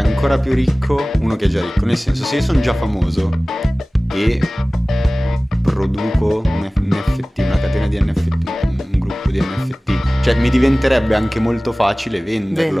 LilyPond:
<<
  \new Staff \with { instrumentName = "Overdriven electric guitar" } { \time 4/4 \key c \mixolydian \tempo 4 = 96 <e' bes' d''>8 r4 <e' bes' d''>16 r8. <e' bes' d''>16 r8. <e' bes' d''>16 r16 | <e' bes' d''>8 r4 <e' bes' d''>16 r8. <e' bes' d''>16 r16 <e' bes' d''>16 r8 <e' bes' d''>16 | <e' bes' d''>8 r4 <e' bes' d''>16 r8 <e' bes' d''>16 r8 <e' bes' d''>16 r8 <e' bes' d''>16 | <e' bes' d''>8 r4 <e' bes' d''>16 r8. <e' bes' d''>16 r16 <e' bes' d''>16 r8 <e' bes' d''>16 |
<e' bes' d''>1 | }
  \new Staff \with { instrumentName = "Fingered electric bass" } { \clef bass \time 4/4 \key c \mixolydian c,8. bes,,16 c,8 r16 ees,16 r16 e,16 r16 g,16 r16 c16 r16 b,,16 | c,8. ees,16 e,8 r16 c,16 r16 bes,,16 r16 c,16 r16 c,16 bes,,16 b,,16 | c,8. bes,,16 c,8 r16 ees,16 r16 e,16 r16 g,16 r16 c16 r16 b,,16 | c,8. ees,16 e,8 r16 c,16 r16 bes,,16 r16 c,16 r16 c16 r16 b,,16 |
c,1 | }
  \new DrumStaff \with { instrumentName = "Drums" } \drummode { \time 4/4 <hh bd>8 hh16 sn16 <hh sn>8 hh16 <hh bd>16 hh16 bd16 hh16 bd16 <hh sn>16 bd16 hh8 | <hh bd>8 hh16 <bd sn>16 <hh sn>8 hh16 <hh bd>16 hh16 bd16 hh16 bd16 <hh sn>8 hh8 | <hh bd>8 hh16 sn16 <hh sn>8 hh16 <hh bd>16 <hh sn>16 bd16 hh16 bd16 <hh sn>16 bd16 hh8 | <hh bd>8 hh16 <bd sn>16 <hh sn>8 hh16 bd16 <hh sn>16 bd16 hho16 bd16 <hh sn>8 hh8 |
r4 r4 r4 r4 | }
>>